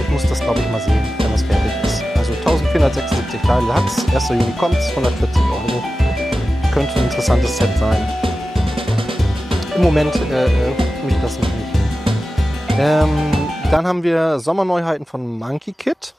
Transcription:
0.08 C4 E4 G4 C5, muted upright bass stroke, kick, ride
0.24 C2 C3 G3 C4 E4 G4, kick, snare, ride
0.40 C4 E4 G4 D5, muted upright bass stroke, snare, ride
0.55 A1 G3 C4 E4 G4 E5, snare, ride
0.72 C4 E4 G4 E5, muted upright bass stroke, ride
0.87 B1 C3 G3 C4 E4 G4 G5, kick, snare, ride
1.03 C4 E4 G4, muted upright bass stroke, snare, ride
1.19 C2 G3 C4 E4 G4, snare, ride
1.35 C4 E4 G4, muted upright bass stroke, kick, ride
1.51 G1 G2 D3 G3 B3 D4 G4 G5, kick, ride
1.67 G3 B3 D4 G4 E5, muted upright bass stroke, snare, ride
1.83 A1 G3 B3 D4 G4, snare, ride
1.99 G3 B3 D4 G4 D5, muted upright bass stroke, ride
2.15 B1 G2 D3 G3 B3 D4 G4 B4, kick, ride
2.31 G3 B3 D4 G4 A4, muted upright bass stroke, snare, ride
2.47 C2 G3 B3 D4 G4 B4, snare, ride
2.63 G3 B3 D4 G4 D5, muted upright bass stroke, kick, ride
2.79 D2 G2 D3 G3 B3 D4 G4 D5, kick, snare, ride
2.95 G3 B3 D4 G4 E5, muted upright bass stroke, snare, ride
3.11 E2 G3 B3 D4 G4 G5, snare, ride
3.27 G3 B3 D4 G4 A5, muted upright bass stroke, ride
3.43 F2 G2 D3 G3 B3 D4 G4 B5, kick, ride
3.59 G3 B3 D4 G4, muted upright bass stroke, ride
3.75 G2 G3 B3 D4 G4, snare
3.87 snare
3.91 G3 B3 D4 G4, muted upright bass stroke
3.97 snare
4.07 A2 D3 A3 D4 F#4 A4 A5, kick, ride, splash
4.23 D4 F#4 A4 F#5, muted upright bass stroke, ride
4.39 G2 A3 D4 F#4 A4, snare, ride
4.55 D4 F#4 A4 E5, muted upright bass stroke, ride
4.72 F#2 D3 A3 D4 F#4 A4 D5, kick, snare, ride
4.87 D4 F#4 A4 B4, muted upright bass stroke, snare, ride
5.03 D2 A3 D4 F#4 A4, snare, ride
5.20 D4 F#4 A4, muted upright bass stroke, kick, ride
5.36 C2 C3 G3 C4 E4 G4 B5, kick, snare, ride
5.51 C4 E4 G4 A5, muted upright bass stroke, snare, ride
5.67 B1 G3 C4 E4 G4, snare, ride
5.83 C4 E4 G4 G5, muted upright bass stroke, ride
5.99 A#1 C3 G3 C4 E4 G4 E5, kick, ride
6.15 C4 E4 G4 D5, muted upright bass stroke, snare, ride
6.31 A1 G3 C4 E4 G4, snare, ride
6.47 C4 E4 G4, muted upright bass stroke, kick, ride
6.63 G1 G2 D3 G3 B3 D4 G4 G5, kick, ride
6.79 G3 B3 D4 G4 E5, muted upright bass stroke, ride
6.95 B1 G3 B3 D4 G4, snare, ride
7.11 G3 B3 D4 G4 D5, muted upright bass stroke, ride
7.26 C2 C3 G3 C4 E4 G4 C5, kick, snare, ride
7.43 C4 E4 G4 B4, muted upright bass stroke, snare, ride
7.59 G2 G3 C4 E4 G4 E5, snare, ride
7.75 C4 E4 G4, muted upright bass stroke, kick, ride
7.91 D2 D3 A3 D4 F#4 A4 F#5, kick, snare, ride
8.08 D4 F#4 A4, muted upright bass stroke, snare, ride
8.23 E2 A3 D4 F#4 A4, snare, ride
8.39 D4 F#4 A4, muted upright bass stroke, ride
8.55 F#2 D3 A3 D4 F#4 A4, kick, snare
8.66 snare
8.71 D4 F#4 A4, muted upright bass stroke
8.77 snare
8.87 A2 A3 D4 F#4 A4, snare
8.98 snare
9.02 D4 F#4 A4, muted upright bass stroke
9.08 snare
9.19 G2 D3 G3 B3 D4 G4, kick, ride
9.35 G3 B3 D4 G4, muted upright bass stroke, snare, ride
9.50 E2 G3 B3 D4 G4, snare, ride
9.66 G3 B3 D4 G4, muted upright bass stroke, ride
9.71 D5
9.82 D2 G2 D3 G3 B3 D4 G4 B4, kick, ride
9.93 A4
9.98 G3 B3 D4 G4, muted upright bass stroke, ride
10.04 D5
10.14 B1 G3 B3 D4 G4 B4, snare, ride
10.25 A4
10.30 G3 B3 D4 G4, muted upright bass stroke, ride
10.36 D5
10.46 C2 C3 G3 C4 E4 G4 B4, kick, ride
10.56 A4
10.62 C4 E4 G4, muted upright bass stroke, ride
10.67 C5
10.77 D2 G3 C4 E4 G4, snare, ride
10.93 C4 E4 G4, muted upright bass stroke, ride
11.09 E2 C3 G3 C4 E4 G4, kick, ride
11.25 C4 E4 G4, muted upright bass stroke, ride
11.41 F2 G3 C4 E4 G4, kick, snare, ride
11.58 C4 E4 G4, muted upright bass stroke, ride
11.74 G2 D3 G3 B3 D4 G4, kick, ride
11.90 G3 B3 D4 G4, muted upright bass stroke, snare, ride
12.06 A2 G3 B3 D4 G4, snare, ride
12.22 G3 B3 D4 G4, muted upright bass stroke, ride
12.37 G2 B2 D3 G3 B3 D4 G4, kick, ride
12.53 G3 B3 D4 G4, muted upright bass stroke, ride
12.68 G#2 B3 D4 G4 G5, snare, ride
12.84 G3 B3 D4 G4 A5, muted upright bass stroke, ride
13.00 G2 D3 G3 B3 D4 G4 G5, kick, ride
13.17 G3 B3 D4 G4 G5, muted upright bass stroke, snare, ride
13.32 F2 G3 B3 D4 G4 A5, snare, ride
13.48 G3 B3 D4 G4 G5, muted upright bass stroke, ride
13.63 E2 G2 D3 G3 B3 D4 G4 G5, kick, ride

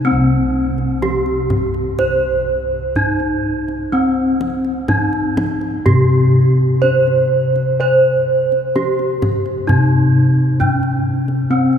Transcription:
Already playing: C3
0.05 C4
0.12 C2
0.78 kendang slap
1.02 C#4 G4, kendang high
1.26 kendang slap
1.50 kendang high, kendang low
1.74 kendang slap
1.99 C5, kendang low
2.96 C#4 D#4, kendang low
3.20 kendang slap
3.68 kendang slap
3.92 C4
4.41 kendang high
4.65 kendang slap
4.88 C#4 D#4, kendang high, kendang low
5.13 kendang slap
5.37 kendang high, kendang low
5.61 kendang slap
5.86 C3 G4, kendang low
6.82 C#4 C5
7.07 kendang slap
7.56 kendang slap
7.80 C5
8.52 kendang slap
8.76 C#4 G4, kendang high
8.99 kendang slap
9.22 kendang high, kendang low
9.46 kendang slap
9.67 C3 D#4, kendang low
10.60 C#4, kendang low
10.83 kendang slap
11.28 kendang slap
11.50 C4
11.73 kendang slap

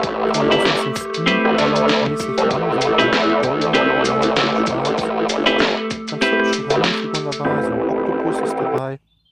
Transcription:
Already playing: A1 A3 G4 A4
0.03 kick, closed hi-hat, maracas
0.34 G1, closed hi-hat, maracas
0.51 C4 E4 G4 B4, closed hi-hat, maracas
0.65 snare, closed hi-hat, maracas
0.96 kick, closed hi-hat, maracas
1.01 cross-stick
1.05 cross-stick
1.10 cross-stick
1.14 cross-stick, closed hi-hat, maracas
1.18 cross-stick
1.21 cross-stick
1.24 C4 E4 G4 B4, cross-stick, closed hi-hat, maracas
1.45 A1, cross-stick
1.58 D2, snare, closed hi-hat, maracas
1.76 closed hi-hat, maracas
1.88 snare, closed hi-hat, maracas
2.06 kick
2.20 kick, maracas
2.37 C2, closed hi-hat, maracas
2.51 A1, kick, closed hi-hat, maracas
2.81 closed hi-hat, maracas
2.93 G#1
2.98 C4 E4 G4 B4, closed hi-hat, maracas
3.12 E2, snare, closed hi-hat, maracas
3.43 D2, kick, cross-stick, closed hi-hat, maracas
3.61 closed hi-hat, maracas
3.73 C2 C4 E4 G4 B4, closed hi-hat, maracas
4.05 closed hi-hat, maracas
4.22 closed hi-hat, maracas
4.36 A1, snare, closed hi-hat, maracas
4.66 kick, closed hi-hat, maracas
4.85 closed hi-hat, maracas
4.97 kick, closed hi-hat, maracas
5.29 G1, closed hi-hat, maracas
5.46 C4 E4 G4 B4, closed hi-hat, maracas
5.59 snare, closed hi-hat, maracas
5.91 kick, closed hi-hat, maracas
6.07 closed hi-hat, maracas
6.21 C4 E4 G4 B4, closed hi-hat, maracas
6.39 cross-stick
6.53 closed hi-hat, maracas
6.70 A1, closed hi-hat, maracas
6.84 snare, closed hi-hat, maracas
7.14 closed hi-hat, maracas
7.32 closed hi-hat, maracas
7.45 A1 C4 E4 G4 A4 B4 G5, sub drop
8.39 cross-stick

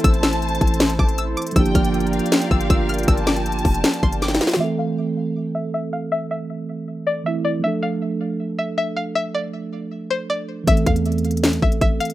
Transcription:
Already playing: E3 A3 C4 E4 A4 C5 A5
0.04 A1 A5 E6, kick, closed hi-hat
0.14 closed hi-hat
0.23 E6, snare, closed hi-hat
0.33 closed hi-hat
0.42 closed hi-hat
0.48 closed hi-hat
0.55 closed hi-hat
0.61 A1, kick, closed hi-hat
0.67 closed hi-hat
0.74 closed hi-hat
0.80 snare, closed hi-hat
0.90 closed hi-hat
0.99 A1 A5 D6, kick
1.09 closed hi-hat
1.18 E6, closed hi-hat
1.37 D6, closed hi-hat
1.42 closed hi-hat
1.47 closed hi-hat
1.51 F3 A#3, closed hi-hat
1.56 G1 D4 F4 A#4 D5 G5 E6, kick, closed hi-hat
1.60 G4
1.66 closed hi-hat
1.75 G1 F6, kick, closed hi-hat
1.84 closed hi-hat
1.94 closed hi-hat
2.00 closed hi-hat
2.07 closed hi-hat
2.13 F5, closed hi-hat
2.19 closed hi-hat
2.26 closed hi-hat
2.32 snare, closed hi-hat
2.42 closed hi-hat
2.51 G1 E6, kick
2.61 closed hi-hat
2.70 G1 E6, kick, closed hi-hat
2.89 F6, closed hi-hat
2.94 closed hi-hat
2.98 closed hi-hat
3.03 closed hi-hat
3.08 G1 A5 E6, kick, closed hi-hat
3.17 closed hi-hat
3.27 D6, snare, closed hi-hat
3.36 closed hi-hat
3.46 closed hi-hat
3.52 closed hi-hat
3.59 closed hi-hat
3.65 F1, kick, open hi-hat
3.74 closed hi-hat
3.84 snare, closed hi-hat
3.93 closed hi-hat
4.03 G1 C6, kick
4.13 closed hi-hat
4.22 G5 D6, snare, closed hi-hat
4.28 snare, closed hi-hat
4.35 snare, closed hi-hat
4.41 F5, snare, closed hi-hat
4.47 snare
4.54 E3, snare
4.59 A3 C4 E5
4.64 A4
4.79 F5
5.55 E5
5.74 E5
5.93 F5
6.12 E5
6.31 E5
7.07 D5
7.24 E3 A3 C4 E4 E5
7.45 D5
7.59 F3 A3
7.64 D4 A4 E5
7.83 F5
8.59 E5
8.78 E5
8.96 F5
9.15 E5
9.35 D5
10.10 C5
10.30 D5
10.64 A1 E3 A3, kick, closed hi-hat
10.68 C4 A4 E5
10.77 closed hi-hat
10.86 E2 F5, kick, closed hi-hat
10.96 closed hi-hat
11.06 closed hi-hat
11.12 closed hi-hat
11.18 closed hi-hat
11.25 closed hi-hat
11.31 closed hi-hat
11.37 closed hi-hat
11.44 snare, closed hi-hat
11.53 closed hi-hat
11.62 A1 E5, kick
11.72 closed hi-hat
11.81 A1 E5, kick, closed hi-hat
12.00 F5, closed hi-hat
12.05 closed hi-hat
12.10 closed hi-hat

